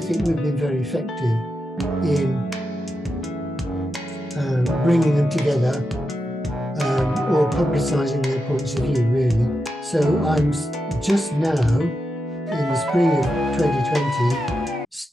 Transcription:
Already playing: E3 B3 D4 F#4 A4 E5
0.02 G#2, closed hi-hat
0.14 closed hi-hat
0.20 G#2, kick
0.26 closed hi-hat
0.37 B3
1.09 A4
1.78 F#2 F#3 C#4 G#4, kick, closed hi-hat
1.82 A4 D#5
1.90 E5
2.16 E3 A3 C#4, closed hi-hat
2.52 A3, finger snap, closed hi-hat
2.88 E2, closed hi-hat
3.05 E2, kick, closed hi-hat
3.23 E3, closed hi-hat
3.41 F#2
3.59 F#2, kick, closed hi-hat
3.94 C#4, finger snap, closed hi-hat
4.31 closed hi-hat
4.63 B2 B3 A4, kick, closed hi-hat
4.68 C#5 D#5
5.02 F#3 A3 D#4, closed hi-hat
5.37 A3, finger snap, closed hi-hat
5.73 C#3, closed hi-hat
5.91 C#3, kick, closed hi-hat
6.09 F#3, closed hi-hat
6.27 B2
6.45 B2, kick, closed hi-hat
6.80 D#4 D#5 F#5 D#6, finger snap, closed hi-hat
6.98 G#2 D#5 B5, kick
7.16 C3 F#5, closed hi-hat
7.34 C#5 A5
7.49 C#2 C#3 C#4 G#4, kick, closed hi-hat
7.54 B4 E5
7.88 B3 C#4 G#4, closed hi-hat
8.23 C#4, finger snap, closed hi-hat
8.59 C#2, closed hi-hat
8.77 C#2, kick, closed hi-hat
8.95 B3, closed hi-hat
9.13 D2
9.30 D2, kick, closed hi-hat
9.66 G#4, finger snap, closed hi-hat
9.99 E2 E3 D4 F#4, closed hi-hat
10.04 A4 E5
10.38 E3, kick, closed hi-hat
10.73 B3 D4 A4, closed hi-hat
10.91 kick, closed hi-hat
11.09 D4, finger snap, closed hi-hat
11.45 F#2, closed hi-hat
11.57 closed hi-hat
11.63 F#2, kick
11.68 closed hi-hat
11.80 B3
12.47 D#5
12.52 A4 E5
12.70 C#5 A5
12.88 D5 F#5 B5
13.06 C#5 A5
13.20 C#2 C#3 C#4 F4, kick, closed hi-hat
13.25 B4 D5 G#5
13.59 G#5, closed hi-hat
13.95 D4 B5, snare, closed hi-hat
14.30 D2 B3 D4 F4 G#5, closed hi-hat
14.48 D2, kick, closed hi-hat
14.66 B3, closed hi-hat

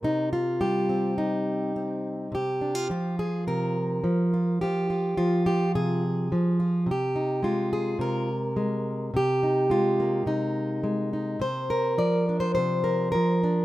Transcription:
0.03 C3 D#4
0.33 F4
0.61 G3 G4
0.89 C4
1.18 D#4
1.76 C4
2.32 C3 G4
2.61 D4
2.75 F4
2.90 F3 F4
3.19 G#4
3.47 C3 A#4
4.04 F3
4.34 F4
4.61 F3 F4 G4
4.90 F4
5.17 F3 F4
5.46 G4
5.75 C3 G#4
6.32 F3
6.60 F4
6.86 C3
6.91 G4
7.16 D#4
7.42 G#3 F4
7.73 G#4
7.99 C3 A#4
8.56 G#3
9.14 C3 G4
9.43 D#4
9.70 G#3 F4
10.00 A#3
10.26 C3 D#4
10.84 G#3
11.13 D#4
11.40 C3 C5
11.70 A#4
11.98 F3 D5
12.29 D4
12.40 C5
12.55 C3 C5
12.84 A#4
13.12 F3 A#4
13.43 D4

